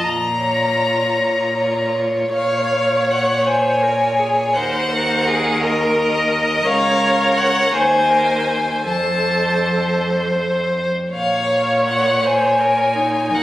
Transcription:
0.03 1.04 A#2 soft
0.03 1.95 A#5 medium
0.40 1.55 F4 soft
0.40 1.54 C#5 soft
1.18 2.21 A#2 soft
1.57 2.33 F4 soft
1.57 2.33 C#5 soft
2.33 4.57 A#2 medium
2.33 4.57 C#5 soft
2.33 3.48 C#5 medium
2.33 3.12 F5 medium
3.11 3.47 F#5 medium
3.46 3.84 C5 medium
3.46 4.55 G#5 medium
3.83 4.20 A#4 soft
4.19 4.54 G#4 soft
4.54 6.65 D#2 medium
4.54 4.90 A#4 medium
4.54 4.93 C5 soft
4.54 5.62 F#5 medium
4.91 5.29 A#4 medium
4.91 5.27 C5 medium
5.25 5.65 G#4 medium
5.25 6.66 A#4 medium
5.63 6.67 A#4 medium
5.63 6.68 D#5 medium
6.66 7.69 C#2 medium
6.66 7.75 A#4 medium
6.66 7.76 C#5 medium
6.66 7.39 F5 loud
7.37 7.74 F#5 loud
7.72 8.86 D#2 medium
7.72 8.85 C5 medium
7.72 8.12 C5 medium
7.72 8.88 G#5 medium
8.10 8.50 A#4 medium
8.48 8.86 C5 medium
8.85 10.94 F2 medium
8.85 10.55 A4 medium
8.85 10.90 C5 medium
8.85 10.00 A5 medium
11.13 13.34 A#2 medium
11.13 13.28 C#5 soft
11.13 12.26 C#5 medium
11.13 11.84 F5 medium
11.87 12.27 F#5 medium
12.25 12.62 C5 medium
12.25 13.36 G#5 medium
12.60 12.97 A#4 medium
12.96 13.42 D#4 medium
13.32 13.42 D#2 medium
13.32 13.42 A#4 medium
13.32 13.42 F#5 medium

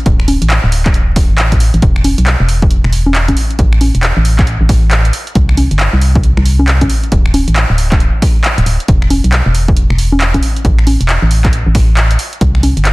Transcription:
0.06 0.38 D1 loud
0.06 kick loud
0.06 closed hi-hat medium
0.20 finger snap medium
0.28 open hi-hat loud
0.28 high conga medium
0.42 0.59 A1 medium
0.42 closed hi-hat medium
0.50 clap loud
0.50 closed hi-hat medium
0.64 1.31 D1 loud
0.72 finger snap soft
0.72 open hi-hat loud
0.86 kick loud
0.86 clap medium
0.86 closed hi-hat soft
0.94 closed hi-hat medium
1.16 finger snap medium
1.16 kick loud
1.16 open hi-hat loud
1.30 1.70 A1 loud
1.38 clap loud
1.38 closed hi-hat medium
1.52 kick medium
1.52 closed hi-hat medium
1.60 open hi-hat loud
1.74 1.81 A1 medium
1.74 closed hi-hat soft
1.82 2.14 E1 loud
1.82 kick loud
1.82 closed hi-hat medium
1.96 finger snap medium
2.04 open hi-hat loud
2.04 high conga medium
2.18 2.36 B1 medium
2.18 closed hi-hat medium
2.27 clap loud
2.27 closed hi-hat medium
2.40 2.81 E1 loud
2.49 finger snap soft
2.49 open hi-hat loud
2.62 kick loud
2.71 closed hi-hat medium
2.84 3.35 E1 loud
2.84 finger snap medium
2.93 open hi-hat loud
3.06 high conga medium
3.15 clap loud
3.15 closed hi-hat medium
3.28 kick medium
3.28 closed hi-hat medium
3.28 high conga medium
3.37 open hi-hat loud
3.50 closed hi-hat soft
3.59 3.91 A1 loud
3.59 kick loud
3.59 closed hi-hat medium
3.73 finger snap medium
3.81 open hi-hat loud
3.81 high conga medium
3.95 4.12 E1 medium
3.95 closed hi-hat medium
4.03 clap loud
4.03 closed hi-hat medium
4.17 4.57 A1 loud
4.25 open hi-hat medium
4.39 kick loud
4.39 clap medium
4.39 closed hi-hat soft
4.47 closed hi-hat medium
4.61 5.11 A1 loud
4.69 finger snap medium
4.69 kick loud
4.69 open hi-hat loud
4.91 clap loud
4.91 closed hi-hat medium
5.05 closed hi-hat medium
5.13 open hi-hat loud
5.27 closed hi-hat soft
5.35 5.67 C2 loud
5.35 kick loud
5.35 closed hi-hat medium
5.49 finger snap medium
5.57 open hi-hat loud
5.57 high conga medium
5.71 5.89 G1 medium
5.71 closed hi-hat medium
5.79 clap loud
5.79 closed hi-hat medium
5.93 6.34 C2 loud
6.01 finger snap soft
6.01 open hi-hat medium
6.15 kick loud
6.23 closed hi-hat medium
6.37 6.88 C2 loud
6.37 finger snap medium
6.46 open hi-hat loud
6.59 high conga medium
6.68 clap loud
6.68 closed hi-hat medium
6.81 kick medium
6.81 closed hi-hat medium
6.81 high conga medium
6.90 open hi-hat loud
7.04 closed hi-hat soft
7.12 7.44 D1 loud
7.12 kick loud
7.12 closed hi-hat medium
7.26 finger snap medium
7.34 open hi-hat loud
7.34 high conga medium
7.48 7.65 A1 medium
7.48 closed hi-hat medium
7.56 clap loud
7.56 closed hi-hat medium
7.70 8.10 D1 loud
7.78 open hi-hat medium
7.92 kick loud
7.92 clap medium
7.92 closed hi-hat soft
8.00 closed hi-hat medium
8.22 finger snap medium
8.22 kick loud
8.22 open hi-hat loud
8.44 clap loud
8.44 closed hi-hat medium
8.58 8.65 D1 loud
8.58 closed hi-hat medium
8.66 8.78 D1 medium
8.66 open hi-hat medium
8.80 closed hi-hat soft
8.88 9.20 E1 loud
8.88 kick loud
8.88 closed hi-hat medium
9.02 finger snap medium
9.10 open hi-hat loud
9.10 high conga medium
9.24 9.41 B1 medium
9.24 closed hi-hat medium
9.32 clap loud
9.32 closed hi-hat medium
9.46 9.87 E1 loud
9.55 finger snap soft
9.55 open hi-hat medium
9.68 kick loud
9.77 closed hi-hat medium
9.90 10.40 E1 loud
9.90 finger snap medium
9.98 open hi-hat loud
10.12 high conga medium
10.21 clap loud
10.21 closed hi-hat medium
10.34 kick medium
10.34 closed hi-hat medium
10.34 high conga medium
10.43 open hi-hat loud
10.56 closed hi-hat soft
10.65 10.97 A1 loud
10.65 kick loud
10.65 closed hi-hat medium
10.79 finger snap medium
10.87 open hi-hat loud
10.87 high conga medium
11.01 11.18 E1 medium
11.01 closed hi-hat medium
11.09 clap loud
11.09 closed hi-hat medium
11.22 11.63 A1 loud
11.31 open hi-hat loud
11.45 kick loud
11.45 clap medium
11.45 closed hi-hat soft
11.53 closed hi-hat medium
11.66 12.17 A1 medium
11.75 finger snap medium
11.75 kick loud
11.75 open hi-hat loud
11.97 clap loud
11.97 closed hi-hat medium
12.11 closed hi-hat medium
12.19 open hi-hat loud
12.33 closed hi-hat soft
12.41 12.73 C2 loud
12.41 kick loud
12.41 closed hi-hat medium
12.55 finger snap medium
12.63 open hi-hat loud
12.63 high conga medium
12.77 12.92 G1 medium
12.77 closed hi-hat medium
12.85 clap loud
12.85 closed hi-hat medium

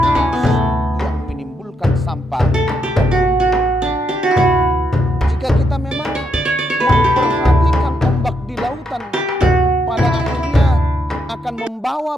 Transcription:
0.00 0.12 D2 medium
0.00 0.21 D4 medium
0.00 1.15 E4 medium
0.00 darbuka ka soft
0.15 0.28 D2 medium
0.15 1.70 C#4 medium
0.15 darbuka tek medium
0.15 frame drum medium
0.30 1.98 B3 medium
0.30 darbuka ka soft
0.43 1.17 D2 loud
0.43 2.24 A3 medium
0.43 darbuka dum loud
0.43 frame drum medium
0.99 darbuka tek medium
0.99 frame drum medium
1.28 1.77 D3 medium
1.28 darbuka ka soft
1.84 2.33 D2 medium
1.84 darbuka dum loud
1.84 frame drum medium
2.40 2.89 D2 medium
2.40 darbuka dum medium
2.40 frame drum medium
2.54 3.71 A4 loud
2.54 darbuka ka soft
2.68 darbuka tek medium
2.68 frame drum medium
2.82 3.17 G4 medium
2.82 darbuka ka soft
2.96 3.94 A1 medium
2.96 darbuka dum medium
2.96 frame drum medium
3.11 3.40 F#4 medium
3.40 4.15 F#4 medium
3.52 darbuka tek medium
3.52 frame drum medium
3.81 5.31 D4 medium
3.81 darbuka ka soft
4.09 4.29 G4 medium
4.23 4.37 F#4 medium
4.31 5.70 E4 medium
4.36 4.86 D2 medium
4.36 5.68 F#4 medium
4.36 darbuka dum medium
4.36 frame drum medium
4.93 5.17 D2 medium
4.93 darbuka dum medium
4.93 frame drum medium
5.07 darbuka ka soft
5.21 5.33 D2 medium
5.21 darbuka tek medium
5.21 frame drum medium
5.36 darbuka ka soft
5.49 6.22 D2 loud
5.49 frame drum medium
5.49 darbuka dum medium
5.91 6.21 D5 medium
6.05 darbuka tek medium
6.05 frame drum medium
6.15 6.40 C#5 medium
6.33 6.82 D3 medium
6.33 6.51 D5 loud
6.33 darbuka ka soft
6.45 6.65 C#5 loud
6.59 6.76 D5 medium
6.70 7.22 C#5 medium
6.80 7.89 B4 loud
6.89 7.38 D2 loud
6.89 8.09 A4 medium
6.89 frame drum medium
6.89 darbuka dum loud
7.04 8.30 G4 medium
7.16 7.30 D4 medium
7.23 8.62 E4 medium
7.30 8.80 D4 medium
7.45 7.94 D2 medium
7.45 darbuka dum loud
7.45 frame drum medium
7.60 darbuka ka soft
7.73 darbuka tek medium
7.73 frame drum medium
8.01 8.99 A1 medium
8.01 darbuka dum medium
8.01 frame drum medium
8.30 darbuka ka soft
8.57 darbuka tek medium
8.57 frame drum medium
8.86 darbuka tek medium
9.00 darbuka ka medium
9.13 9.47 G4 loud
9.13 darbuka tek medium
9.29 darbuka ka medium
9.41 9.90 D2 medium
9.41 10.71 F#4 medium
9.41 frame drum medium
9.41 darbuka dum medium
9.97 10.47 D2 medium
9.97 10.04 E4 medium
9.97 frame drum medium
9.97 darbuka dum medium
10.05 10.13 E4 medium
10.13 10.19 E4 medium
10.19 10.27 E4 medium
10.26 10.34 E4 medium
10.26 darbuka tek medium
10.26 frame drum medium
10.35 10.43 E4 medium
10.40 11.68 E4 medium
10.40 darbuka ka soft
10.54 11.51 D2 medium
10.54 11.68 D4 medium
10.54 darbuka dum medium
10.54 frame drum loud
11.10 darbuka tek medium
11.10 frame drum medium
11.58 11.68 A4 medium

